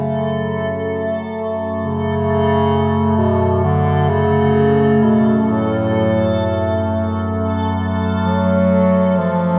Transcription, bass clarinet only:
0.00 0.87 C#3 medium
1.81 3.16 C#3 medium
3.17 3.65 B2 medium
3.64 4.12 D3 medium
4.10 5.05 C#3 medium
5.04 5.42 B2 medium
5.43 5.52 B2 soft
5.51 6.89 A2 medium
8.25 9.20 F#3 medium
9.18 9.58 F3 loud

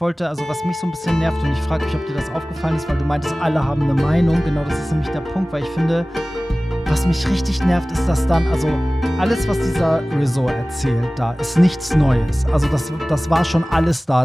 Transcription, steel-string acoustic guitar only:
0.38 1.03 A4 medium
1.04 1.82 A4 medium
1.04 1.07 A#4 medium
1.83 2.50 G4 medium
2.56 3.28 F4 medium
3.28 4.01 E4 medium
4.00 4.28 G4 medium
4.30 4.35 G4 medium
4.36 6.21 F4 medium
6.17 6.87 A#4 medium
6.88 7.62 A#4 medium
7.62 8.33 A4 medium
8.34 8.53 G4 medium
8.54 9.05 A4 medium
9.06 9.25 A#4 medium
9.26 9.77 G4 medium
9.79 12.26 G4 medium

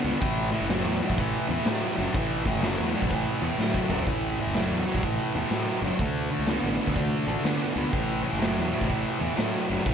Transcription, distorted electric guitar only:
0.05 0.20 D3 medium
0.05 0.20 B3 medium
0.20 0.49 A2 medium
0.20 0.49 E3 loud
0.52 0.68 A2 medium
0.52 0.68 E3 medium
0.69 0.98 A2 medium
0.69 0.98 F#3 medium
1.01 1.16 A2 medium
1.01 1.17 F#3 medium
1.17 1.46 A2 medium
1.17 1.46 E3 medium
1.49 1.64 A2 medium
1.49 1.65 E3 medium
1.66 1.94 A2 medium
1.66 1.94 F#3 loud
1.98 2.13 A2 medium
1.98 2.13 F#3 medium
2.15 2.43 A2 medium
2.15 2.43 E3 loud
2.46 2.61 A2 medium
2.46 2.61 E3 medium
2.63 2.91 A2 medium
2.63 2.91 F#3 loud
2.94 3.09 A2 medium
2.94 3.09 F#3 medium
3.11 3.39 A2 medium
3.11 3.39 E3 medium
3.41 3.57 A2 medium
3.41 3.57 E3 medium
3.59 3.87 A2 medium
3.59 3.88 F#3 loud
3.90 4.05 A2 medium
3.90 4.05 F#3 medium
4.07 4.35 A2 medium
4.07 4.36 E3 loud
4.39 4.54 A2 medium
4.39 4.54 E3 medium
4.55 4.84 A2 medium
4.55 4.84 F#3 medium
4.87 5.02 A2 medium
4.87 5.02 F#3 medium
5.04 5.32 A2 medium
5.04 5.32 E3 medium
5.36 5.51 A2 medium
5.36 5.50 E3 medium
5.52 5.80 A2 medium
5.52 5.80 F#3 medium
5.84 5.99 A2 medium
5.84 5.99 F#3 medium
6.00 6.28 D3 medium
6.00 6.29 A3 loud
6.31 6.46 D3 medium
6.31 6.47 A3 medium
6.48 6.76 D3 medium
6.48 6.77 B3 medium
6.79 6.95 D3 medium
6.79 6.95 B3 medium
6.96 7.25 D3 medium
6.96 7.25 A3 medium
7.27 7.43 D3 medium
7.27 7.43 A3 medium
7.44 7.73 D3 medium
7.44 7.73 B3 medium
7.75 7.91 D3 medium
7.75 7.91 B3 medium
7.91 8.20 A2 medium
7.91 8.21 E3 medium
8.22 8.38 A2 medium
8.22 8.39 E3 medium
8.39 8.68 A2 medium
8.39 8.69 F#3 medium
8.71 8.87 A2 medium
8.71 8.87 F#3 medium
8.89 9.18 A2 medium
8.89 9.18 E3 medium
9.20 9.35 A2 medium
9.20 9.36 E3 medium
9.37 9.65 A2 medium
9.37 9.65 F#3 medium
9.68 9.84 A2 medium
9.68 9.84 F#3 medium
9.86 9.93 A2 medium
9.86 9.93 E3 medium

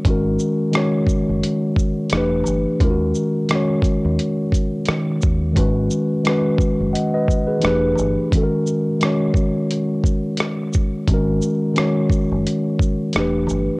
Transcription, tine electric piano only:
0.04 0.62 D#3 medium
0.04 0.63 G#3 medium
0.04 0.63 C#4 medium
0.09 0.64 F#4 medium
0.09 0.65 A#4 medium
0.71 1.87 D#3 medium
0.71 1.88 G#3 medium
0.71 1.89 C#4 medium
0.75 1.89 F#4 medium
0.75 1.90 C#5 medium
2.11 2.69 E3 medium
2.11 2.69 A3 medium
2.11 2.70 D4 medium
2.16 2.71 G4 medium
2.16 2.72 B4 loud
2.79 3.37 D#3 medium
2.79 3.38 G#3 medium
2.79 3.39 C#4 medium
2.84 2.89 F4 medium
2.84 3.40 A#4 medium
2.90 3.43 F#4 medium
3.50 4.64 D#3 medium
3.50 4.65 G#3 medium
3.50 4.66 C#4 medium
3.54 4.67 F#4 medium
3.54 4.67 C#5 medium
5.53 6.12 D#3 medium
5.53 6.13 G#3 medium
5.53 6.13 C#4 medium
5.57 6.14 F#4 medium
5.57 6.15 B4 medium
6.23 7.39 D#3 medium
6.23 7.40 G#3 medium
6.23 7.40 C#4 medium
6.27 7.41 F#4 medium
6.27 6.96 B4 medium
6.93 7.13 D#5 medium
6.93 7.12 F#5 medium
7.14 7.46 B4 medium
7.14 7.47 D#5 medium
7.47 7.81 G#4 medium
7.47 7.65 B4 medium
7.60 8.19 E3 medium
7.60 8.20 A3 medium
7.60 8.20 D4 medium
7.64 8.21 G4 medium
7.64 8.22 B4 medium
8.31 8.89 D#3 medium
8.31 8.90 G#3 medium
8.31 8.90 C#4 medium
8.36 8.91 F#4 medium
8.36 8.42 A4 medium
8.43 8.95 A#4 medium
8.99 10.15 D#3 medium
8.99 10.16 G#3 medium
8.99 10.17 C#4 medium
9.04 10.17 F#4 medium
9.04 10.18 C#5 medium
11.08 11.65 D#3 medium
11.08 11.66 G#3 medium
11.08 11.67 C#4 medium
11.12 11.68 F#4 medium
11.12 11.68 A#4 medium
11.73 12.90 D#3 medium
11.73 12.91 G#3 medium
11.73 12.91 C#4 medium
11.78 12.92 F#4 medium
11.78 12.93 C#5 medium
13.14 13.72 E3 medium
13.14 13.72 A3 medium
13.14 13.73 D4 medium
13.18 13.74 G4 medium
13.18 13.75 B4 medium

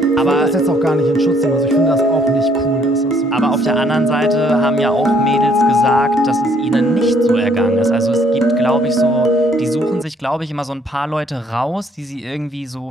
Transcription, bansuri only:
0.07 0.51 A#4 medium
0.52 0.64 C#5 medium
0.62 1.16 A#4 medium
1.17 1.46 A#4 medium
1.45 1.72 C#5 medium
1.45 1.49 D#5 medium
1.72 2.79 E5 medium
3.65 4.17 D#5 medium
4.21 4.47 D#5 medium
4.50 5.05 D#5 medium
5.04 6.44 G#5 medium
6.73 6.78 C#5 medium
6.77 7.25 B4 medium
7.29 7.35 B4 medium
7.56 8.43 C#5 medium
8.41 8.53 D5 medium
8.53 9.53 D#5 medium

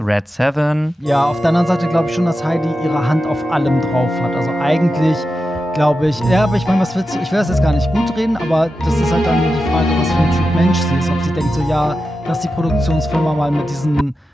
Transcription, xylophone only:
6.21 6.42 A#5 medium
6.44 6.64 G#5 medium
6.66 6.86 F#5 medium
6.89 7.08 F5 medium
7.11 7.30 F#5 medium
7.31 7.51 F5 soft
7.53 7.73 D#5 medium
7.73 7.94 F5 medium
7.96 8.56 A#5 medium
8.81 9.01 A#5 medium
9.03 9.23 G#5 medium
9.25 9.44 F#5 medium
9.45 9.65 F5 medium
9.67 9.87 F#5 medium
9.89 10.08 G#5 medium
10.09 10.50 G#5 medium
10.54 11.15 A5 soft
11.41 11.61 A#5 medium
11.60 11.81 G#5 medium
11.82 12.03 F#5 medium
12.05 12.25 F5 medium
12.26 12.47 F#5 medium
12.47 12.68 F5 medium
12.70 12.90 D#5 medium
12.90 13.11 F5 medium
13.15 13.75 A#5 medium

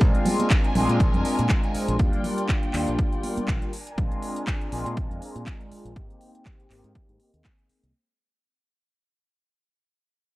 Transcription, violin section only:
0.01 1.97 D4 medium
0.01 1.97 A#4 medium
0.01 1.97 G#5 medium
1.99 3.71 D5 medium
1.99 3.71 G5 medium
3.73 5.94 D4 medium
3.73 5.94 A#4 medium
3.73 5.94 G#5 medium
5.96 7.93 G#3 medium
5.96 7.92 C4 medium
5.96 7.93 G5 medium

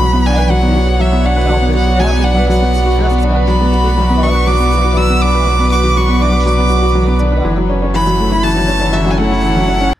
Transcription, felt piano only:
0.00 0.12 F#3 medium
0.00 0.13 B3 medium
0.00 0.75 F#4 medium
0.13 0.25 B3 medium
0.26 0.37 D4 medium
0.38 0.50 B4 medium
0.50 0.62 F#3 medium
0.62 0.74 B3 medium
0.75 0.85 F#4 medium
0.87 0.94 F#4 medium
1.00 1.11 F#3 medium
1.12 1.24 B3 medium
1.24 1.36 D4 medium
1.36 1.48 B4 medium
1.49 1.61 F#3 medium
1.61 1.73 B3 medium
1.74 1.85 F#4 medium
1.87 1.94 F#4 medium
2.00 2.11 F#3 medium
2.12 2.23 B3 medium
2.24 2.36 D4 medium
2.36 2.48 B4 medium
2.49 2.60 F#3 medium
2.61 2.73 B3 medium
2.74 2.84 F#4 medium
2.86 2.93 F#4 medium
2.98 3.10 F#3 medium
3.10 3.22 B3 medium
3.23 3.34 D4 medium
3.35 3.47 B4 medium
3.47 3.59 F#3 medium
3.60 3.72 B3 medium
3.72 3.83 F#4 medium
3.84 3.92 F#4 medium
3.97 4.09 F#3 medium
4.09 4.21 B3 medium
4.22 4.34 D4 medium
4.35 4.46 B4 medium
4.46 4.58 F#3 medium
4.59 4.71 B3 medium
4.72 4.83 F#4 medium
4.84 4.91 F#4 medium
4.97 5.08 F#3 medium
5.10 5.21 B3 medium
5.22 5.33 D4 medium
5.34 5.46 B4 medium
5.46 5.58 F#3 medium
5.59 5.70 B3 medium
5.71 5.82 F#4 medium
5.84 5.90 F#4 medium
5.96 6.08 F#3 medium
6.08 6.20 B3 medium
6.20 6.32 D4 medium
6.33 6.45 B4 medium
6.46 6.57 F#3 medium
6.58 6.70 B3 medium
6.70 6.81 F#4 medium
6.82 6.89 F#4 medium
6.95 7.06 F#3 medium
7.07 7.19 B3 medium
7.19 7.31 D4 medium
7.32 7.44 B4 medium
7.45 7.56 E3 medium
7.57 7.69 F#3 medium
7.69 7.81 C#4 medium
7.82 7.89 C#4 medium
7.94 8.06 E3 medium
8.07 8.18 F#3 medium
8.19 8.31 A3 medium
8.31 8.43 E4 medium
8.44 8.55 E3 medium
8.56 8.68 F#3 medium
8.68 8.79 C#4 medium
8.81 8.88 C#4 medium
8.93 9.05 E3 medium
9.06 9.17 F#3 medium
9.18 9.30 A3 medium
9.31 9.42 E4 medium
9.43 9.55 E3 medium
9.55 9.67 F#3 medium
9.68 9.79 C#4 medium
9.80 9.87 C#4 medium

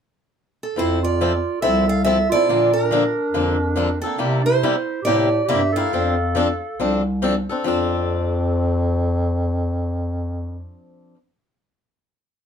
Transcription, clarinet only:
0.78 1.02 E4 medium
1.03 1.58 F4 medium
1.61 1.86 A4 medium
1.87 2.03 A4 medium
2.04 2.29 A4 medium
2.30 2.71 F4 medium
2.74 4.00 D4 medium
4.01 4.41 C4 medium
4.42 5.00 E4 medium
5.02 5.44 G4 medium
5.44 5.72 G4 medium
5.73 7.00 A4 medium

